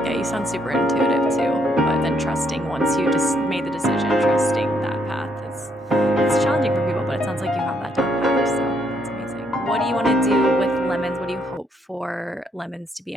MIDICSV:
0, 0, Header, 1, 2, 480
1, 0, Start_track
1, 0, Key_signature, -4, "major"
1, 0, Tempo, 517241
1, 1644, Time_signature, 4, 2, 24, 8
1, 10738, End_track
2, 0, Start_track
2, 0, Title_t, "Grand piano"
2, 0, Program_c, 0, 0
2, 0, Control_c, 0, 64, 127
2, 0, Note_on_c, 0, 34, 68
2, 0, Note_on_c, 0, 46, 67
2, 0, Note_on_c, 0, 61, 80
2, 0, Note_on_c, 0, 65, 72
2, 0, Note_on_c, 0, 68, 70
2, 0, Note_on_c, 0, 70, 92
2, 402, Note_off_c, 0, 61, 0
2, 404, Note_off_c, 0, 65, 0
2, 405, Note_off_c, 0, 68, 0
2, 436, Note_off_c, 0, 70, 0
2, 678, Note_on_c, 0, 61, 71
2, 683, Note_on_c, 0, 65, 70
2, 686, Note_on_c, 0, 68, 69
2, 690, Note_on_c, 0, 70, 81
2, 851, Note_off_c, 0, 61, 0
2, 853, Note_off_c, 0, 65, 0
2, 855, Note_off_c, 0, 68, 0
2, 857, Note_off_c, 0, 70, 0
2, 920, Note_on_c, 0, 61, 82
2, 923, Note_on_c, 0, 65, 72
2, 927, Note_on_c, 0, 68, 76
2, 931, Note_on_c, 0, 70, 89
2, 1157, Note_off_c, 0, 70, 0
2, 1166, Note_off_c, 0, 68, 0
2, 1166, Note_on_c, 0, 75, 64
2, 1171, Note_on_c, 0, 70, 57
2, 1280, Note_off_c, 0, 75, 0
2, 1282, Note_off_c, 0, 70, 0
2, 1283, Note_on_c, 0, 77, 71
2, 1289, Note_on_c, 0, 72, 59
2, 1431, Note_off_c, 0, 61, 0
2, 1432, Note_off_c, 0, 65, 0
2, 1512, Note_off_c, 0, 77, 0
2, 1515, Note_off_c, 0, 72, 0
2, 1524, Note_on_c, 0, 73, 61
2, 1530, Note_on_c, 0, 68, 55
2, 1609, Note_off_c, 0, 34, 0
2, 1609, Note_off_c, 0, 46, 0
2, 1639, Note_on_c, 0, 61, 82
2, 1643, Note_on_c, 0, 63, 70
2, 1645, Note_on_c, 0, 39, 70
2, 1645, Note_on_c, 0, 51, 72
2, 1645, Note_on_c, 0, 67, 71
2, 1650, Note_on_c, 0, 70, 88
2, 1656, Control_c, 0, 64, 0
2, 1752, Note_off_c, 0, 73, 0
2, 1755, Note_off_c, 0, 68, 0
2, 1809, Control_c, 0, 64, 127
2, 2320, Note_off_c, 0, 61, 0
2, 2322, Note_off_c, 0, 63, 0
2, 2323, Note_off_c, 0, 67, 0
2, 2325, Note_off_c, 0, 70, 0
2, 2596, Note_on_c, 0, 61, 75
2, 2598, Note_on_c, 0, 63, 66
2, 2603, Note_on_c, 0, 67, 66
2, 2607, Note_on_c, 0, 70, 80
2, 2770, Note_off_c, 0, 61, 0
2, 2771, Note_off_c, 0, 63, 0
2, 2774, Note_off_c, 0, 67, 0
2, 2775, Note_off_c, 0, 70, 0
2, 2838, Note_on_c, 0, 61, 79
2, 2841, Note_on_c, 0, 63, 73
2, 2843, Note_on_c, 0, 67, 72
2, 2847, Note_on_c, 0, 70, 86
2, 3350, Note_off_c, 0, 61, 0
2, 3351, Note_off_c, 0, 63, 0
2, 3353, Note_off_c, 0, 67, 0
2, 3354, Note_off_c, 0, 70, 0
2, 3528, Note_off_c, 0, 39, 0
2, 3528, Note_off_c, 0, 51, 0
2, 3559, Note_on_c, 0, 60, 84
2, 3561, Note_on_c, 0, 63, 73
2, 3565, Note_on_c, 0, 32, 76
2, 3565, Note_on_c, 0, 44, 75
2, 3565, Note_on_c, 0, 65, 77
2, 3568, Note_on_c, 0, 68, 78
2, 3570, Note_on_c, 0, 72, 92
2, 3577, Control_c, 0, 64, 0
2, 3716, Control_c, 0, 64, 127
2, 3731, Note_off_c, 0, 60, 0
2, 3733, Note_off_c, 0, 63, 0
2, 3734, Note_off_c, 0, 65, 0
2, 3736, Note_off_c, 0, 68, 0
2, 3737, Note_off_c, 0, 72, 0
2, 3799, Note_on_c, 0, 60, 90
2, 3802, Note_on_c, 0, 63, 84
2, 3804, Note_on_c, 0, 65, 86
2, 3806, Note_on_c, 0, 68, 86
2, 3810, Note_on_c, 0, 72, 98
2, 3887, Note_off_c, 0, 60, 0
2, 3888, Note_off_c, 0, 63, 0
2, 3889, Note_off_c, 0, 65, 0
2, 3890, Note_off_c, 0, 68, 0
2, 3892, Note_off_c, 0, 72, 0
2, 3917, Note_on_c, 0, 60, 84
2, 3919, Note_on_c, 0, 63, 75
2, 3923, Note_on_c, 0, 65, 75
2, 3924, Note_on_c, 0, 68, 80
2, 3927, Note_on_c, 0, 72, 89
2, 4599, Note_off_c, 0, 60, 0
2, 4600, Note_off_c, 0, 63, 0
2, 4602, Note_off_c, 0, 65, 0
2, 4603, Note_off_c, 0, 68, 0
2, 4604, Note_off_c, 0, 72, 0
2, 5447, Note_off_c, 0, 32, 0
2, 5448, Note_off_c, 0, 44, 0
2, 5479, Note_on_c, 0, 60, 82
2, 5483, Note_on_c, 0, 63, 78
2, 5485, Note_on_c, 0, 32, 72
2, 5485, Note_on_c, 0, 44, 75
2, 5485, Note_on_c, 0, 65, 77
2, 5487, Note_on_c, 0, 68, 76
2, 5491, Note_on_c, 0, 72, 92
2, 5651, Note_off_c, 0, 60, 0
2, 5653, Note_off_c, 0, 63, 0
2, 5654, Note_off_c, 0, 65, 0
2, 5655, Note_off_c, 0, 68, 0
2, 5657, Note_off_c, 0, 72, 0
2, 5718, Note_on_c, 0, 60, 92
2, 5720, Note_on_c, 0, 63, 85
2, 5722, Note_on_c, 0, 65, 83
2, 5726, Note_on_c, 0, 68, 84
2, 5728, Note_on_c, 0, 72, 94
2, 5806, Note_off_c, 0, 60, 0
2, 5807, Note_off_c, 0, 63, 0
2, 5808, Note_off_c, 0, 65, 0
2, 5810, Note_off_c, 0, 68, 0
2, 5811, Note_off_c, 0, 72, 0
2, 5837, Note_on_c, 0, 60, 85
2, 5841, Note_on_c, 0, 63, 81
2, 5843, Note_on_c, 0, 65, 79
2, 5846, Note_on_c, 0, 68, 79
2, 5849, Note_on_c, 0, 72, 95
2, 6519, Note_off_c, 0, 60, 0
2, 6521, Note_off_c, 0, 63, 0
2, 6522, Note_off_c, 0, 65, 0
2, 6524, Note_off_c, 0, 68, 0
2, 6525, Note_off_c, 0, 72, 0
2, 6684, Note_on_c, 0, 75, 76
2, 6908, Note_off_c, 0, 75, 0
2, 6924, Note_on_c, 0, 77, 78
2, 7036, Note_off_c, 0, 77, 0
2, 7043, Note_on_c, 0, 80, 72
2, 7368, Note_off_c, 0, 32, 0
2, 7368, Note_off_c, 0, 44, 0
2, 7378, Note_off_c, 0, 80, 0
2, 7399, Note_on_c, 0, 61, 86
2, 7401, Note_on_c, 0, 65, 77
2, 7404, Note_on_c, 0, 34, 77
2, 7404, Note_on_c, 0, 46, 75
2, 7404, Note_on_c, 0, 68, 79
2, 7408, Note_on_c, 0, 70, 75
2, 7410, Note_on_c, 0, 73, 93
2, 7415, Control_c, 0, 64, 0
2, 7571, Note_off_c, 0, 61, 0
2, 7573, Note_off_c, 0, 65, 0
2, 7574, Note_off_c, 0, 68, 0
2, 7576, Note_off_c, 0, 70, 0
2, 7577, Note_off_c, 0, 73, 0
2, 7599, Control_c, 0, 64, 127
2, 7637, Note_on_c, 0, 61, 88
2, 7639, Note_on_c, 0, 65, 85
2, 7642, Note_on_c, 0, 68, 81
2, 7645, Note_on_c, 0, 70, 80
2, 7648, Note_on_c, 0, 73, 100
2, 7726, Note_off_c, 0, 61, 0
2, 7726, Note_off_c, 0, 65, 0
2, 7728, Note_off_c, 0, 68, 0
2, 7730, Note_off_c, 0, 70, 0
2, 7731, Note_off_c, 0, 73, 0
2, 7755, Note_on_c, 0, 61, 81
2, 7760, Note_on_c, 0, 65, 80
2, 7761, Note_on_c, 0, 68, 80
2, 7765, Note_on_c, 0, 70, 77
2, 7768, Note_on_c, 0, 73, 91
2, 8438, Note_off_c, 0, 61, 0
2, 8440, Note_off_c, 0, 65, 0
2, 8441, Note_off_c, 0, 68, 0
2, 8443, Note_off_c, 0, 70, 0
2, 8444, Note_off_c, 0, 73, 0
2, 8846, Note_on_c, 0, 84, 65
2, 8852, Note_on_c, 0, 79, 56
2, 8959, Note_off_c, 0, 84, 0
2, 8962, Note_off_c, 0, 79, 0
2, 8964, Note_on_c, 0, 82, 69
2, 8970, Note_on_c, 0, 77, 61
2, 9078, Note_off_c, 0, 82, 0
2, 9081, Note_off_c, 0, 77, 0
2, 9082, Note_on_c, 0, 80, 70
2, 9089, Note_on_c, 0, 75, 58
2, 9197, Note_off_c, 0, 80, 0
2, 9201, Note_off_c, 0, 75, 0
2, 9206, Note_on_c, 0, 77, 69
2, 9210, Note_on_c, 0, 72, 54
2, 9287, Note_off_c, 0, 34, 0
2, 9287, Note_off_c, 0, 46, 0
2, 9316, Note_off_c, 0, 72, 0
2, 9320, Note_on_c, 0, 60, 89
2, 9322, Note_on_c, 0, 63, 79
2, 9325, Note_on_c, 0, 48, 79
2, 9326, Note_on_c, 0, 36, 75
2, 9326, Note_on_c, 0, 67, 80
2, 9328, Note_on_c, 0, 70, 79
2, 9330, Note_on_c, 0, 72, 98
2, 9336, Control_c, 0, 64, 0
2, 9433, Note_off_c, 0, 77, 0
2, 9492, Note_off_c, 0, 60, 0
2, 9493, Note_off_c, 0, 63, 0
2, 9495, Note_off_c, 0, 67, 0
2, 9496, Note_off_c, 0, 70, 0
2, 9497, Note_off_c, 0, 72, 0
2, 9518, Control_c, 0, 64, 127
2, 9561, Note_on_c, 0, 60, 90
2, 9563, Note_on_c, 0, 63, 80
2, 9566, Note_on_c, 0, 67, 81
2, 9569, Note_on_c, 0, 70, 84
2, 9572, Note_on_c, 0, 72, 100
2, 9648, Note_off_c, 0, 60, 0
2, 9648, Note_off_c, 0, 63, 0
2, 9650, Note_off_c, 0, 67, 0
2, 9651, Note_off_c, 0, 70, 0
2, 9653, Note_off_c, 0, 72, 0
2, 9681, Note_on_c, 0, 60, 89
2, 9683, Note_on_c, 0, 63, 78
2, 9686, Note_on_c, 0, 67, 78
2, 9688, Note_on_c, 0, 70, 82
2, 9691, Note_on_c, 0, 72, 93
2, 10361, Note_off_c, 0, 60, 0
2, 10362, Note_off_c, 0, 63, 0
2, 10364, Note_off_c, 0, 67, 0
2, 10365, Note_off_c, 0, 70, 0
2, 10366, Note_off_c, 0, 72, 0
2, 10738, Note_off_c, 0, 36, 0
2, 10738, Note_off_c, 0, 48, 0
2, 10738, End_track
0, 0, End_of_file